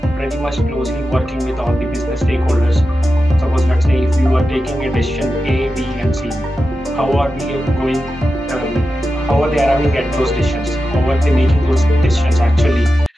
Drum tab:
SH |-x-x-x-x|-x-x-x-x|-x-x-x-x|-x-x-x-x|
BD |o-o-o-o-|o-o-o-o-|o-o-o-o-|o-o-o-o-|

SH |-x-x-x-x|-x-x-x-x|
BD |o-o-o-o-|o-o-o-o-|